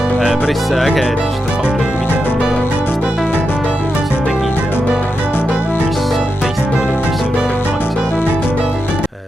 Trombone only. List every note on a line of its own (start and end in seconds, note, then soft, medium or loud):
0.00 0.23 B3 loud
0.26 0.58 D4 loud
0.56 0.72 C4 medium
0.71 1.03 E4 loud
1.02 1.33 D4 medium
1.32 1.49 C4 medium
1.48 1.62 B3 loud
1.63 1.78 D4 loud
1.79 2.26 C4 medium
2.25 2.39 A3 medium
2.40 2.72 B3 loud
2.71 3.01 D4 medium
3.02 3.09 C4 loud
3.18 3.46 E4 loud
3.48 3.77 D4 loud
3.79 3.96 E4 loud
3.94 4.09 D4 loud
4.10 4.27 D4 medium
4.26 4.58 G4 loud
4.72 4.86 A3 medium
4.87 5.20 B3 loud
5.18 5.48 D4 loud
5.49 5.66 C4 loud
5.64 5.94 E4 loud
5.94 6.24 D4 loud
6.41 6.48 B3 loud
6.56 6.74 D4 medium
6.72 7.18 C4 loud
7.19 7.26 A3 medium
7.34 7.63 B3 loud
7.65 7.94 D4 medium
7.96 8.10 C4 medium
8.11 8.44 E4 loud
8.43 8.75 D4 medium
8.73 8.88 E4 medium
8.89 9.03 D4 loud